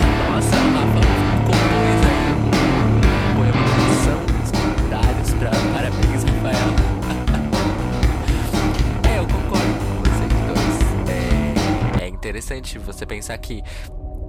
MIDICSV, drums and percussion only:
0, 0, Header, 1, 2, 480
1, 0, Start_track
1, 0, Tempo, 501672
1, 23, Time_signature, 4, 2, 24, 8
1, 11469, End_track
2, 0, Start_track
2, 0, Title_t, "Drums"
2, 22, Note_on_c, 9, 36, 92
2, 27, Note_on_c, 9, 46, 47
2, 118, Note_off_c, 9, 36, 0
2, 122, Note_off_c, 9, 46, 0
2, 379, Note_on_c, 9, 38, 31
2, 475, Note_off_c, 9, 38, 0
2, 501, Note_on_c, 9, 38, 105
2, 501, Note_on_c, 9, 46, 55
2, 596, Note_off_c, 9, 46, 0
2, 597, Note_off_c, 9, 38, 0
2, 981, Note_on_c, 9, 36, 108
2, 981, Note_on_c, 9, 46, 57
2, 1076, Note_off_c, 9, 46, 0
2, 1077, Note_off_c, 9, 36, 0
2, 1461, Note_on_c, 9, 46, 59
2, 1462, Note_on_c, 9, 38, 109
2, 1557, Note_off_c, 9, 46, 0
2, 1558, Note_off_c, 9, 38, 0
2, 1937, Note_on_c, 9, 46, 54
2, 1939, Note_on_c, 9, 36, 92
2, 2033, Note_off_c, 9, 46, 0
2, 2034, Note_off_c, 9, 36, 0
2, 2418, Note_on_c, 9, 46, 57
2, 2419, Note_on_c, 9, 38, 101
2, 2513, Note_off_c, 9, 46, 0
2, 2514, Note_off_c, 9, 38, 0
2, 2900, Note_on_c, 9, 36, 103
2, 2900, Note_on_c, 9, 46, 57
2, 2996, Note_off_c, 9, 36, 0
2, 2996, Note_off_c, 9, 46, 0
2, 3375, Note_on_c, 9, 48, 59
2, 3471, Note_off_c, 9, 48, 0
2, 3496, Note_on_c, 9, 38, 63
2, 3592, Note_off_c, 9, 38, 0
2, 3617, Note_on_c, 9, 38, 91
2, 3713, Note_off_c, 9, 38, 0
2, 3744, Note_on_c, 9, 38, 83
2, 3840, Note_off_c, 9, 38, 0
2, 3858, Note_on_c, 9, 46, 55
2, 3859, Note_on_c, 9, 36, 83
2, 3953, Note_off_c, 9, 46, 0
2, 3955, Note_off_c, 9, 36, 0
2, 4097, Note_on_c, 9, 36, 76
2, 4099, Note_on_c, 9, 46, 45
2, 4193, Note_off_c, 9, 36, 0
2, 4195, Note_off_c, 9, 46, 0
2, 4338, Note_on_c, 9, 46, 57
2, 4339, Note_on_c, 9, 38, 92
2, 4434, Note_off_c, 9, 46, 0
2, 4435, Note_off_c, 9, 38, 0
2, 4575, Note_on_c, 9, 36, 68
2, 4578, Note_on_c, 9, 46, 45
2, 4670, Note_off_c, 9, 36, 0
2, 4674, Note_off_c, 9, 46, 0
2, 4814, Note_on_c, 9, 36, 103
2, 4816, Note_on_c, 9, 46, 63
2, 4909, Note_off_c, 9, 36, 0
2, 4912, Note_off_c, 9, 46, 0
2, 5050, Note_on_c, 9, 36, 67
2, 5050, Note_on_c, 9, 46, 43
2, 5145, Note_off_c, 9, 46, 0
2, 5146, Note_off_c, 9, 36, 0
2, 5287, Note_on_c, 9, 46, 61
2, 5288, Note_on_c, 9, 38, 99
2, 5382, Note_off_c, 9, 46, 0
2, 5383, Note_off_c, 9, 38, 0
2, 5534, Note_on_c, 9, 46, 47
2, 5629, Note_off_c, 9, 46, 0
2, 5652, Note_on_c, 9, 38, 29
2, 5748, Note_off_c, 9, 38, 0
2, 5767, Note_on_c, 9, 36, 92
2, 5768, Note_on_c, 9, 46, 59
2, 5863, Note_off_c, 9, 36, 0
2, 5864, Note_off_c, 9, 46, 0
2, 6002, Note_on_c, 9, 46, 44
2, 6004, Note_on_c, 9, 36, 75
2, 6098, Note_off_c, 9, 46, 0
2, 6100, Note_off_c, 9, 36, 0
2, 6244, Note_on_c, 9, 46, 57
2, 6245, Note_on_c, 9, 38, 89
2, 6340, Note_off_c, 9, 46, 0
2, 6341, Note_off_c, 9, 38, 0
2, 6481, Note_on_c, 9, 46, 42
2, 6484, Note_on_c, 9, 36, 88
2, 6577, Note_off_c, 9, 46, 0
2, 6580, Note_off_c, 9, 36, 0
2, 6716, Note_on_c, 9, 46, 56
2, 6812, Note_off_c, 9, 46, 0
2, 6954, Note_on_c, 9, 46, 43
2, 6961, Note_on_c, 9, 36, 66
2, 7050, Note_off_c, 9, 46, 0
2, 7057, Note_off_c, 9, 36, 0
2, 7201, Note_on_c, 9, 46, 56
2, 7202, Note_on_c, 9, 38, 93
2, 7297, Note_off_c, 9, 46, 0
2, 7298, Note_off_c, 9, 38, 0
2, 7446, Note_on_c, 9, 46, 43
2, 7541, Note_off_c, 9, 46, 0
2, 7568, Note_on_c, 9, 38, 30
2, 7664, Note_off_c, 9, 38, 0
2, 7678, Note_on_c, 9, 46, 53
2, 7683, Note_on_c, 9, 36, 90
2, 7774, Note_off_c, 9, 46, 0
2, 7779, Note_off_c, 9, 36, 0
2, 7917, Note_on_c, 9, 46, 46
2, 7924, Note_on_c, 9, 36, 72
2, 8013, Note_off_c, 9, 46, 0
2, 8020, Note_off_c, 9, 36, 0
2, 8163, Note_on_c, 9, 46, 55
2, 8164, Note_on_c, 9, 38, 87
2, 8259, Note_off_c, 9, 46, 0
2, 8260, Note_off_c, 9, 38, 0
2, 8410, Note_on_c, 9, 36, 70
2, 8413, Note_on_c, 9, 46, 44
2, 8506, Note_off_c, 9, 36, 0
2, 8509, Note_off_c, 9, 46, 0
2, 8643, Note_on_c, 9, 46, 61
2, 8650, Note_on_c, 9, 36, 100
2, 8739, Note_off_c, 9, 46, 0
2, 8746, Note_off_c, 9, 36, 0
2, 8890, Note_on_c, 9, 46, 47
2, 8892, Note_on_c, 9, 36, 63
2, 8985, Note_off_c, 9, 46, 0
2, 8988, Note_off_c, 9, 36, 0
2, 9129, Note_on_c, 9, 46, 62
2, 9130, Note_on_c, 9, 38, 102
2, 9225, Note_off_c, 9, 46, 0
2, 9226, Note_off_c, 9, 38, 0
2, 9374, Note_on_c, 9, 46, 51
2, 9470, Note_off_c, 9, 46, 0
2, 9617, Note_on_c, 9, 46, 55
2, 9618, Note_on_c, 9, 36, 89
2, 9713, Note_off_c, 9, 36, 0
2, 9713, Note_off_c, 9, 46, 0
2, 9854, Note_on_c, 9, 46, 49
2, 9858, Note_on_c, 9, 36, 76
2, 9950, Note_off_c, 9, 46, 0
2, 9953, Note_off_c, 9, 36, 0
2, 10098, Note_on_c, 9, 46, 58
2, 10099, Note_on_c, 9, 38, 92
2, 10193, Note_off_c, 9, 46, 0
2, 10194, Note_off_c, 9, 38, 0
2, 10338, Note_on_c, 9, 46, 46
2, 10340, Note_on_c, 9, 36, 89
2, 10433, Note_off_c, 9, 46, 0
2, 10436, Note_off_c, 9, 36, 0
2, 10582, Note_on_c, 9, 46, 62
2, 10677, Note_off_c, 9, 46, 0
2, 10700, Note_on_c, 9, 38, 29
2, 10796, Note_off_c, 9, 38, 0
2, 10815, Note_on_c, 9, 46, 43
2, 10819, Note_on_c, 9, 36, 65
2, 10911, Note_off_c, 9, 46, 0
2, 10914, Note_off_c, 9, 36, 0
2, 11061, Note_on_c, 9, 46, 57
2, 11062, Note_on_c, 9, 38, 99
2, 11157, Note_off_c, 9, 46, 0
2, 11158, Note_off_c, 9, 38, 0
2, 11299, Note_on_c, 9, 48, 51
2, 11394, Note_off_c, 9, 48, 0
2, 11420, Note_on_c, 9, 43, 72
2, 11469, Note_off_c, 9, 43, 0
2, 11469, End_track
0, 0, End_of_file